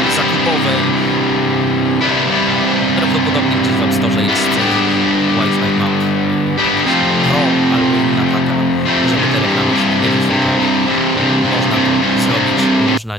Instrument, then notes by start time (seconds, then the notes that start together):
distorted electric guitar
0.00 C2 G2 C3 G3 B3 E4
2.01 C2 G2 C3 G3 B3 E4
2.29 C2 G2 C3 G3 B3 E4
4.28 C2 G2 C3 G3 B3 E4
4.57 G2 D3 G3 B3 D4 G4
6.58 G2 D3 G3 B3 D4 G4
6.86 F2 C3 F3 A3 C4 F4
8.85 F2 C3 F3 A3 C4 F4
9.15 C2 G2 C3
9.44 C2 G2 C3
9.72 C2 G2 C3
10.01 C2 G2 C3
10.30 C2 G2 C3
10.58 C2 G2 C3
10.87 C2 G2 C3
11.16 C2 G2 C3
11.44 C2 G2 C3
11.72 C2 G2 C3
12.01 C2 G2 C3
12.29 C2 G2 C3
12.58 C2 G2 C3
12.86 C2 G2 C3